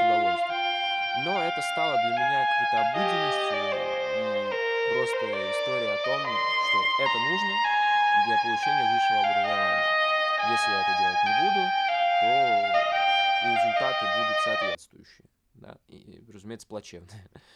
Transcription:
0, 0, Header, 1, 2, 480
1, 0, Start_track
1, 0, Tempo, 818554
1, 1276, Tempo, 781250
1, 1756, Time_signature, 4, 2, 24, 8
1, 2716, Tempo, 818554
1, 3196, Tempo, 918836
1, 3676, Tempo, 788436
1, 5116, Tempo, 829876
1, 5596, Tempo, 950872
1, 6076, Tempo, 858369
1, 6556, Tempo, 841515
1, 8545, End_track
2, 0, Start_track
2, 0, Title_t, "Violin"
2, 0, Program_c, 0, 40
2, 0, Note_on_c, 0, 65, 56
2, 0, Note_on_c, 0, 77, 67
2, 281, Note_off_c, 0, 77, 0
2, 284, Note_off_c, 0, 65, 0
2, 307, Note_on_c, 0, 79, 67
2, 791, Note_on_c, 0, 77, 68
2, 795, Note_off_c, 0, 79, 0
2, 1271, Note_on_c, 0, 80, 67
2, 1274, Note_off_c, 0, 77, 0
2, 1636, Note_off_c, 0, 80, 0
2, 1640, Note_on_c, 0, 77, 60
2, 1750, Note_on_c, 0, 67, 58
2, 1752, Note_on_c, 0, 75, 69
2, 1757, Note_off_c, 0, 77, 0
2, 2079, Note_off_c, 0, 67, 0
2, 2097, Note_off_c, 0, 75, 0
2, 2110, Note_on_c, 0, 74, 63
2, 2222, Note_on_c, 0, 72, 70
2, 2227, Note_off_c, 0, 74, 0
2, 2714, Note_on_c, 0, 70, 74
2, 2715, Note_off_c, 0, 72, 0
2, 3072, Note_off_c, 0, 70, 0
2, 3072, Note_on_c, 0, 72, 65
2, 3189, Note_on_c, 0, 74, 70
2, 3196, Note_off_c, 0, 72, 0
2, 3558, Note_off_c, 0, 74, 0
2, 3561, Note_on_c, 0, 75, 67
2, 3677, Note_off_c, 0, 75, 0
2, 3680, Note_on_c, 0, 84, 96
2, 4151, Note_off_c, 0, 84, 0
2, 4161, Note_on_c, 0, 82, 74
2, 4514, Note_off_c, 0, 82, 0
2, 4514, Note_on_c, 0, 80, 81
2, 5118, Note_off_c, 0, 80, 0
2, 5118, Note_on_c, 0, 79, 74
2, 5471, Note_on_c, 0, 77, 70
2, 5474, Note_off_c, 0, 79, 0
2, 5596, Note_off_c, 0, 77, 0
2, 5597, Note_on_c, 0, 75, 84
2, 6067, Note_off_c, 0, 75, 0
2, 6070, Note_on_c, 0, 80, 92
2, 6544, Note_off_c, 0, 80, 0
2, 6555, Note_on_c, 0, 79, 76
2, 6910, Note_on_c, 0, 77, 80
2, 6914, Note_off_c, 0, 79, 0
2, 7397, Note_on_c, 0, 75, 70
2, 7398, Note_off_c, 0, 77, 0
2, 7509, Note_on_c, 0, 79, 82
2, 7520, Note_off_c, 0, 75, 0
2, 7864, Note_off_c, 0, 79, 0
2, 7867, Note_on_c, 0, 77, 68
2, 7983, Note_on_c, 0, 75, 75
2, 7991, Note_off_c, 0, 77, 0
2, 8466, Note_on_c, 0, 74, 73
2, 8469, Note_off_c, 0, 75, 0
2, 8545, Note_off_c, 0, 74, 0
2, 8545, End_track
0, 0, End_of_file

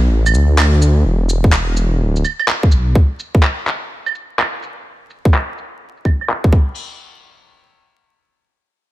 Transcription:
0, 0, Header, 1, 3, 480
1, 0, Start_track
1, 0, Tempo, 476190
1, 1059, Time_signature, 4, 2, 24, 8
1, 8981, End_track
2, 0, Start_track
2, 0, Title_t, "Detuned saw bass"
2, 0, Program_c, 0, 39
2, 96, Note_on_c, 0, 33, 81
2, 333, Note_on_c, 0, 38, 93
2, 348, Note_off_c, 0, 33, 0
2, 1045, Note_off_c, 0, 38, 0
2, 1059, Note_on_c, 0, 28, 88
2, 1435, Note_off_c, 0, 28, 0
2, 1456, Note_on_c, 0, 28, 87
2, 2021, Note_on_c, 0, 26, 79
2, 2036, Note_off_c, 0, 28, 0
2, 2247, Note_off_c, 0, 26, 0
2, 2743, Note_on_c, 0, 35, 93
2, 2968, Note_off_c, 0, 35, 0
2, 8981, End_track
3, 0, Start_track
3, 0, Title_t, "Drums"
3, 264, Note_on_c, 9, 75, 53
3, 264, Note_on_c, 9, 82, 32
3, 346, Note_off_c, 9, 82, 0
3, 346, Note_on_c, 9, 82, 56
3, 364, Note_off_c, 9, 75, 0
3, 446, Note_off_c, 9, 82, 0
3, 586, Note_on_c, 9, 39, 103
3, 586, Note_on_c, 9, 75, 53
3, 687, Note_off_c, 9, 39, 0
3, 687, Note_off_c, 9, 75, 0
3, 825, Note_on_c, 9, 82, 56
3, 925, Note_off_c, 9, 82, 0
3, 1303, Note_on_c, 9, 82, 55
3, 1404, Note_off_c, 9, 82, 0
3, 1453, Note_on_c, 9, 36, 106
3, 1537, Note_on_c, 9, 39, 103
3, 1554, Note_off_c, 9, 36, 0
3, 1637, Note_off_c, 9, 39, 0
3, 1780, Note_on_c, 9, 82, 55
3, 1880, Note_off_c, 9, 82, 0
3, 2178, Note_on_c, 9, 82, 30
3, 2263, Note_off_c, 9, 82, 0
3, 2263, Note_on_c, 9, 75, 35
3, 2263, Note_on_c, 9, 82, 55
3, 2363, Note_off_c, 9, 75, 0
3, 2363, Note_off_c, 9, 82, 0
3, 2413, Note_on_c, 9, 75, 47
3, 2499, Note_on_c, 9, 39, 101
3, 2514, Note_off_c, 9, 75, 0
3, 2600, Note_off_c, 9, 39, 0
3, 2654, Note_on_c, 9, 36, 100
3, 2737, Note_on_c, 9, 82, 53
3, 2754, Note_off_c, 9, 36, 0
3, 2838, Note_off_c, 9, 82, 0
3, 2978, Note_on_c, 9, 36, 115
3, 3079, Note_off_c, 9, 36, 0
3, 3221, Note_on_c, 9, 82, 51
3, 3321, Note_off_c, 9, 82, 0
3, 3373, Note_on_c, 9, 36, 105
3, 3456, Note_on_c, 9, 39, 104
3, 3474, Note_off_c, 9, 36, 0
3, 3557, Note_off_c, 9, 39, 0
3, 3701, Note_on_c, 9, 39, 59
3, 3701, Note_on_c, 9, 82, 53
3, 3802, Note_off_c, 9, 39, 0
3, 3802, Note_off_c, 9, 82, 0
3, 4096, Note_on_c, 9, 75, 47
3, 4096, Note_on_c, 9, 82, 29
3, 4181, Note_off_c, 9, 82, 0
3, 4181, Note_on_c, 9, 82, 53
3, 4196, Note_off_c, 9, 75, 0
3, 4282, Note_off_c, 9, 82, 0
3, 4425, Note_on_c, 9, 39, 101
3, 4425, Note_on_c, 9, 75, 45
3, 4526, Note_off_c, 9, 39, 0
3, 4526, Note_off_c, 9, 75, 0
3, 4665, Note_on_c, 9, 82, 50
3, 4765, Note_off_c, 9, 82, 0
3, 5143, Note_on_c, 9, 82, 49
3, 5244, Note_off_c, 9, 82, 0
3, 5295, Note_on_c, 9, 36, 104
3, 5383, Note_on_c, 9, 39, 102
3, 5396, Note_off_c, 9, 36, 0
3, 5484, Note_off_c, 9, 39, 0
3, 5624, Note_on_c, 9, 82, 49
3, 5725, Note_off_c, 9, 82, 0
3, 6019, Note_on_c, 9, 82, 28
3, 6100, Note_on_c, 9, 36, 56
3, 6104, Note_off_c, 9, 82, 0
3, 6104, Note_on_c, 9, 75, 30
3, 6104, Note_on_c, 9, 82, 50
3, 6200, Note_off_c, 9, 36, 0
3, 6205, Note_off_c, 9, 75, 0
3, 6205, Note_off_c, 9, 82, 0
3, 6261, Note_on_c, 9, 75, 43
3, 6343, Note_on_c, 9, 39, 95
3, 6362, Note_off_c, 9, 75, 0
3, 6443, Note_off_c, 9, 39, 0
3, 6494, Note_on_c, 9, 36, 92
3, 6578, Note_off_c, 9, 36, 0
3, 6578, Note_on_c, 9, 36, 100
3, 6581, Note_on_c, 9, 49, 77
3, 6679, Note_off_c, 9, 36, 0
3, 6681, Note_off_c, 9, 49, 0
3, 8981, End_track
0, 0, End_of_file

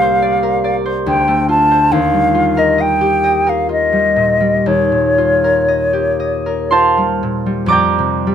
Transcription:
0, 0, Header, 1, 3, 480
1, 0, Start_track
1, 0, Tempo, 858369
1, 1078, Time_signature, 3, 2, 24, 8
1, 1560, Tempo, 909091
1, 2040, Tempo, 970874
1, 2520, Tempo, 1027397
1, 3480, Tempo, 964630
1, 3960, Tempo, 867052
1, 4323, End_track
2, 0, Start_track
2, 0, Title_t, "Flute"
2, 0, Program_c, 0, 73
2, 0, Note_on_c, 0, 77, 87
2, 429, Note_off_c, 0, 77, 0
2, 603, Note_on_c, 0, 79, 70
2, 825, Note_off_c, 0, 79, 0
2, 838, Note_on_c, 0, 81, 74
2, 1074, Note_on_c, 0, 77, 74
2, 1083, Note_off_c, 0, 81, 0
2, 1447, Note_on_c, 0, 75, 64
2, 1455, Note_off_c, 0, 77, 0
2, 1570, Note_on_c, 0, 79, 72
2, 1578, Note_off_c, 0, 75, 0
2, 1931, Note_on_c, 0, 77, 61
2, 1939, Note_off_c, 0, 79, 0
2, 2046, Note_off_c, 0, 77, 0
2, 2051, Note_on_c, 0, 75, 67
2, 2521, Note_on_c, 0, 73, 61
2, 2528, Note_off_c, 0, 75, 0
2, 3482, Note_off_c, 0, 73, 0
2, 4323, End_track
3, 0, Start_track
3, 0, Title_t, "Harp"
3, 0, Program_c, 1, 46
3, 0, Note_on_c, 1, 36, 55
3, 0, Note_on_c, 1, 58, 41
3, 0, Note_on_c, 1, 67, 47
3, 9, Note_on_c, 1, 72, 46
3, 124, Note_on_c, 1, 74, 47
3, 240, Note_on_c, 1, 70, 46
3, 352, Note_off_c, 1, 74, 0
3, 359, Note_on_c, 1, 74, 49
3, 472, Note_off_c, 1, 72, 0
3, 478, Note_on_c, 1, 72, 46
3, 595, Note_on_c, 1, 38, 55
3, 620, Note_off_c, 1, 70, 0
3, 622, Note_off_c, 1, 36, 0
3, 622, Note_off_c, 1, 58, 0
3, 622, Note_off_c, 1, 67, 0
3, 714, Note_on_c, 1, 57, 42
3, 832, Note_on_c, 1, 65, 43
3, 950, Note_off_c, 1, 72, 0
3, 956, Note_on_c, 1, 72, 43
3, 1072, Note_on_c, 1, 39, 54
3, 1093, Note_off_c, 1, 38, 0
3, 1093, Note_off_c, 1, 57, 0
3, 1095, Note_off_c, 1, 72, 0
3, 1095, Note_off_c, 1, 74, 0
3, 1194, Note_on_c, 1, 55, 37
3, 1304, Note_off_c, 1, 65, 0
3, 1311, Note_on_c, 1, 65, 42
3, 1437, Note_on_c, 1, 70, 41
3, 1555, Note_on_c, 1, 75, 41
3, 1676, Note_on_c, 1, 67, 43
3, 1790, Note_off_c, 1, 75, 0
3, 1796, Note_on_c, 1, 75, 43
3, 1910, Note_off_c, 1, 70, 0
3, 1917, Note_on_c, 1, 70, 43
3, 2029, Note_off_c, 1, 65, 0
3, 2035, Note_on_c, 1, 65, 41
3, 2146, Note_off_c, 1, 55, 0
3, 2152, Note_on_c, 1, 55, 34
3, 2269, Note_on_c, 1, 46, 39
3, 2383, Note_off_c, 1, 55, 0
3, 2389, Note_on_c, 1, 55, 35
3, 2509, Note_off_c, 1, 39, 0
3, 2515, Note_on_c, 1, 39, 48
3, 2631, Note_off_c, 1, 46, 0
3, 2636, Note_on_c, 1, 46, 32
3, 2753, Note_off_c, 1, 65, 0
3, 2758, Note_on_c, 1, 65, 38
3, 2875, Note_off_c, 1, 70, 0
3, 2880, Note_on_c, 1, 70, 38
3, 2987, Note_off_c, 1, 75, 0
3, 2993, Note_on_c, 1, 75, 36
3, 3104, Note_off_c, 1, 67, 0
3, 3109, Note_on_c, 1, 67, 39
3, 3228, Note_off_c, 1, 75, 0
3, 3233, Note_on_c, 1, 75, 39
3, 3351, Note_off_c, 1, 70, 0
3, 3356, Note_on_c, 1, 70, 40
3, 3471, Note_off_c, 1, 65, 0
3, 3472, Note_on_c, 1, 84, 59
3, 3475, Note_on_c, 1, 65, 37
3, 3477, Note_on_c, 1, 72, 44
3, 3477, Note_on_c, 1, 81, 49
3, 3478, Note_on_c, 1, 77, 46
3, 3598, Note_off_c, 1, 55, 0
3, 3604, Note_on_c, 1, 55, 34
3, 3724, Note_off_c, 1, 46, 0
3, 3730, Note_on_c, 1, 46, 38
3, 3841, Note_off_c, 1, 55, 0
3, 3847, Note_on_c, 1, 55, 36
3, 3947, Note_on_c, 1, 41, 55
3, 3957, Note_on_c, 1, 86, 79
3, 3963, Note_on_c, 1, 74, 60
3, 3965, Note_on_c, 1, 82, 57
3, 3978, Note_off_c, 1, 39, 0
3, 3978, Note_off_c, 1, 70, 0
3, 3978, Note_off_c, 1, 75, 0
3, 3978, Note_on_c, 1, 79, 56
3, 3981, Note_off_c, 1, 46, 0
3, 4124, Note_on_c, 1, 48, 39
3, 4274, Note_off_c, 1, 55, 0
3, 4281, Note_on_c, 1, 55, 44
3, 4323, Note_off_c, 1, 41, 0
3, 4323, Note_off_c, 1, 48, 0
3, 4323, Note_off_c, 1, 55, 0
3, 4323, Note_off_c, 1, 65, 0
3, 4323, Note_off_c, 1, 67, 0
3, 4323, Note_off_c, 1, 72, 0
3, 4323, Note_off_c, 1, 74, 0
3, 4323, Note_off_c, 1, 77, 0
3, 4323, Note_off_c, 1, 79, 0
3, 4323, Note_off_c, 1, 81, 0
3, 4323, Note_off_c, 1, 82, 0
3, 4323, Note_off_c, 1, 84, 0
3, 4323, Note_off_c, 1, 86, 0
3, 4323, End_track
0, 0, End_of_file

